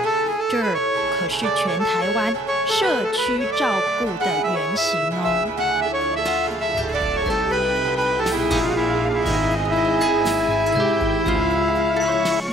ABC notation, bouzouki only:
X:1
M:4/4
L:1/16
Q:"Swing" 1/4=174
K:Emix
V:1 name="Bouzouki"
[C,A,EA]3 [A,EA]4 [A,EA]3 [C,A,EA]2 [C,A,EA]2 [C,A,EA]2 | [C,F,A,A]3 [F,A,A]4 [F,A,A]3 [C,F,A,A]2 [C,F,A,A]2 [C,F,A,A]2 | [D,F,A,A]3 [F,A,A]4 [F,A,A]3 [D,F,A,A]2 [D,F,A,A]2 [D,F,A,A]2 | [C,G,EB]3 [G,EB]4 [G,EB]3 [C,G,EB]2 [C,G,EB]2 [C,G,EB]2 |
[C,A,EA]3 [A,EA]4 [A,EA]3 [C,A,EA]2 [C,A,EA]2 [C,A,EA]2 | [D,F,EA]3 [F,EA]4 [F,EA]3 [D,F,EA]2 [D,F,EA]2 [D,F,EA]2 | [B,,G,EG]3 [G,EG]4 [G,EG]3 [B,,G,EG]2 [B,,G,EG]2 [B,,G,EG]2 | [B,,G,EG]16- |
[B,,G,EG]16 |]